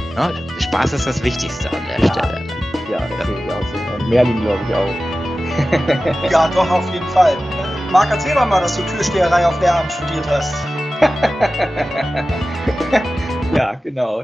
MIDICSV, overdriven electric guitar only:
0, 0, Header, 1, 2, 480
1, 0, Start_track
1, 0, Tempo, 502092
1, 214, Time_signature, 4, 2, 24, 8
1, 12974, End_track
2, 0, Start_track
2, 0, Title_t, "Overdriven electric guitar"
2, 0, Program_c, 0, 29
2, 4042, Note_on_c, 0, 52, 106
2, 4047, Note_on_c, 0, 59, 95
2, 4056, Note_on_c, 0, 62, 100
2, 4068, Note_on_c, 0, 68, 93
2, 4269, Note_off_c, 0, 68, 0
2, 4281, Note_on_c, 0, 68, 72
2, 4284, Note_off_c, 0, 62, 0
2, 4295, Note_off_c, 0, 59, 0
2, 4296, Note_on_c, 0, 62, 66
2, 4306, Note_on_c, 0, 59, 58
2, 4520, Note_off_c, 0, 52, 0
2, 4521, Note_off_c, 0, 59, 0
2, 4524, Note_on_c, 0, 52, 83
2, 4532, Note_on_c, 0, 59, 89
2, 4534, Note_off_c, 0, 62, 0
2, 4535, Note_off_c, 0, 68, 0
2, 4545, Note_on_c, 0, 62, 70
2, 4547, Note_on_c, 0, 68, 80
2, 5239, Note_off_c, 0, 68, 0
2, 5247, Note_off_c, 0, 62, 0
2, 5250, Note_on_c, 0, 68, 69
2, 5259, Note_on_c, 0, 62, 67
2, 5264, Note_off_c, 0, 59, 0
2, 5275, Note_on_c, 0, 59, 60
2, 5473, Note_off_c, 0, 52, 0
2, 5484, Note_off_c, 0, 59, 0
2, 5485, Note_on_c, 0, 52, 97
2, 5494, Note_off_c, 0, 62, 0
2, 5495, Note_on_c, 0, 59, 101
2, 5498, Note_off_c, 0, 68, 0
2, 5505, Note_on_c, 0, 62, 111
2, 5509, Note_on_c, 0, 68, 116
2, 5717, Note_off_c, 0, 52, 0
2, 5722, Note_off_c, 0, 59, 0
2, 5722, Note_off_c, 0, 68, 0
2, 5726, Note_on_c, 0, 66, 86
2, 5727, Note_off_c, 0, 62, 0
2, 5734, Note_on_c, 0, 61, 78
2, 5739, Note_on_c, 0, 57, 85
2, 5750, Note_on_c, 0, 54, 79
2, 5955, Note_off_c, 0, 54, 0
2, 5966, Note_on_c, 0, 54, 92
2, 5969, Note_off_c, 0, 61, 0
2, 5970, Note_off_c, 0, 57, 0
2, 5974, Note_on_c, 0, 57, 84
2, 5977, Note_off_c, 0, 66, 0
2, 5980, Note_on_c, 0, 61, 107
2, 5988, Note_on_c, 0, 66, 104
2, 6190, Note_off_c, 0, 66, 0
2, 6202, Note_on_c, 0, 66, 82
2, 6204, Note_off_c, 0, 61, 0
2, 6216, Note_on_c, 0, 61, 67
2, 6223, Note_off_c, 0, 57, 0
2, 6227, Note_on_c, 0, 57, 67
2, 6437, Note_off_c, 0, 54, 0
2, 6449, Note_on_c, 0, 54, 81
2, 6459, Note_off_c, 0, 57, 0
2, 6460, Note_off_c, 0, 61, 0
2, 6463, Note_on_c, 0, 57, 79
2, 6465, Note_off_c, 0, 66, 0
2, 6471, Note_on_c, 0, 61, 75
2, 6477, Note_on_c, 0, 66, 91
2, 7160, Note_off_c, 0, 66, 0
2, 7167, Note_off_c, 0, 61, 0
2, 7172, Note_on_c, 0, 66, 67
2, 7178, Note_on_c, 0, 61, 66
2, 7190, Note_off_c, 0, 57, 0
2, 7194, Note_on_c, 0, 57, 60
2, 7392, Note_off_c, 0, 54, 0
2, 7403, Note_on_c, 0, 54, 90
2, 7406, Note_off_c, 0, 61, 0
2, 7408, Note_off_c, 0, 57, 0
2, 7411, Note_on_c, 0, 57, 98
2, 7415, Note_off_c, 0, 66, 0
2, 7417, Note_on_c, 0, 61, 109
2, 7426, Note_on_c, 0, 66, 112
2, 7632, Note_off_c, 0, 66, 0
2, 7635, Note_off_c, 0, 54, 0
2, 7636, Note_on_c, 0, 65, 99
2, 7642, Note_off_c, 0, 61, 0
2, 7647, Note_off_c, 0, 57, 0
2, 7650, Note_on_c, 0, 62, 82
2, 7651, Note_on_c, 0, 57, 78
2, 7660, Note_on_c, 0, 50, 75
2, 7885, Note_off_c, 0, 50, 0
2, 7889, Note_on_c, 0, 50, 100
2, 7893, Note_off_c, 0, 57, 0
2, 7897, Note_on_c, 0, 57, 92
2, 7900, Note_off_c, 0, 65, 0
2, 7903, Note_off_c, 0, 62, 0
2, 7907, Note_on_c, 0, 62, 97
2, 7911, Note_on_c, 0, 65, 93
2, 8119, Note_off_c, 0, 65, 0
2, 8131, Note_on_c, 0, 65, 77
2, 8135, Note_off_c, 0, 62, 0
2, 8139, Note_on_c, 0, 62, 67
2, 8147, Note_off_c, 0, 57, 0
2, 8151, Note_on_c, 0, 57, 53
2, 8363, Note_off_c, 0, 50, 0
2, 8367, Note_on_c, 0, 50, 85
2, 8369, Note_off_c, 0, 57, 0
2, 8373, Note_on_c, 0, 57, 76
2, 8376, Note_off_c, 0, 65, 0
2, 8377, Note_off_c, 0, 62, 0
2, 8381, Note_on_c, 0, 62, 91
2, 8387, Note_on_c, 0, 65, 90
2, 9069, Note_off_c, 0, 65, 0
2, 9081, Note_on_c, 0, 65, 73
2, 9087, Note_off_c, 0, 62, 0
2, 9091, Note_on_c, 0, 62, 64
2, 9103, Note_off_c, 0, 57, 0
2, 9107, Note_on_c, 0, 57, 54
2, 9300, Note_off_c, 0, 50, 0
2, 9311, Note_on_c, 0, 50, 95
2, 9314, Note_off_c, 0, 57, 0
2, 9318, Note_on_c, 0, 57, 110
2, 9321, Note_off_c, 0, 62, 0
2, 9323, Note_off_c, 0, 65, 0
2, 9325, Note_on_c, 0, 62, 104
2, 9335, Note_on_c, 0, 65, 113
2, 9549, Note_off_c, 0, 65, 0
2, 9560, Note_on_c, 0, 65, 82
2, 9569, Note_off_c, 0, 62, 0
2, 9572, Note_on_c, 0, 62, 67
2, 9577, Note_off_c, 0, 57, 0
2, 9581, Note_on_c, 0, 57, 64
2, 9781, Note_off_c, 0, 50, 0
2, 9793, Note_off_c, 0, 65, 0
2, 9793, Note_on_c, 0, 50, 93
2, 9804, Note_off_c, 0, 57, 0
2, 9808, Note_off_c, 0, 62, 0
2, 9808, Note_on_c, 0, 57, 104
2, 9812, Note_on_c, 0, 62, 96
2, 9813, Note_on_c, 0, 66, 109
2, 10034, Note_off_c, 0, 66, 0
2, 10037, Note_on_c, 0, 66, 78
2, 10049, Note_off_c, 0, 62, 0
2, 10053, Note_on_c, 0, 62, 70
2, 10054, Note_off_c, 0, 57, 0
2, 10058, Note_on_c, 0, 57, 58
2, 10264, Note_off_c, 0, 50, 0
2, 10276, Note_on_c, 0, 50, 72
2, 10277, Note_off_c, 0, 57, 0
2, 10280, Note_on_c, 0, 57, 78
2, 10287, Note_off_c, 0, 62, 0
2, 10291, Note_on_c, 0, 62, 88
2, 10296, Note_off_c, 0, 66, 0
2, 10300, Note_on_c, 0, 66, 84
2, 10994, Note_off_c, 0, 66, 0
2, 10998, Note_on_c, 0, 66, 73
2, 11004, Note_off_c, 0, 62, 0
2, 11016, Note_on_c, 0, 62, 74
2, 11017, Note_off_c, 0, 57, 0
2, 11021, Note_on_c, 0, 57, 57
2, 11241, Note_off_c, 0, 50, 0
2, 11252, Note_on_c, 0, 50, 95
2, 11261, Note_off_c, 0, 57, 0
2, 11265, Note_off_c, 0, 62, 0
2, 11265, Note_on_c, 0, 57, 97
2, 11274, Note_off_c, 0, 66, 0
2, 11276, Note_on_c, 0, 62, 94
2, 11277, Note_on_c, 0, 66, 106
2, 11500, Note_off_c, 0, 62, 0
2, 11502, Note_off_c, 0, 66, 0
2, 11506, Note_on_c, 0, 66, 80
2, 11512, Note_on_c, 0, 62, 67
2, 11522, Note_off_c, 0, 57, 0
2, 11525, Note_on_c, 0, 57, 60
2, 11720, Note_off_c, 0, 50, 0
2, 11729, Note_off_c, 0, 62, 0
2, 11748, Note_on_c, 0, 52, 88
2, 11752, Note_off_c, 0, 57, 0
2, 11756, Note_on_c, 0, 59, 87
2, 11757, Note_on_c, 0, 62, 94
2, 11759, Note_off_c, 0, 66, 0
2, 11763, Note_on_c, 0, 68, 105
2, 11969, Note_off_c, 0, 68, 0
2, 11980, Note_on_c, 0, 68, 78
2, 11982, Note_off_c, 0, 62, 0
2, 11992, Note_off_c, 0, 59, 0
2, 11994, Note_on_c, 0, 62, 62
2, 12004, Note_on_c, 0, 59, 55
2, 12213, Note_off_c, 0, 52, 0
2, 12215, Note_off_c, 0, 59, 0
2, 12217, Note_on_c, 0, 52, 67
2, 12223, Note_off_c, 0, 62, 0
2, 12225, Note_off_c, 0, 68, 0
2, 12227, Note_on_c, 0, 59, 83
2, 12234, Note_on_c, 0, 62, 84
2, 12236, Note_on_c, 0, 68, 88
2, 12935, Note_off_c, 0, 68, 0
2, 12950, Note_off_c, 0, 62, 0
2, 12954, Note_off_c, 0, 59, 0
2, 12974, Note_off_c, 0, 52, 0
2, 12974, End_track
0, 0, End_of_file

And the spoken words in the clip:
ne? Spaß ist das Wichtigste an der ja, Stelle. Ne? Ja, das ja. sehe ich auch so. Und Merlin, glaube ich, auch. ja, doch, auf jeden Fall. Äh, Marc, erzähl doch mal, dass du Türsteherei auf Lehramt studiert hast. ja, genau.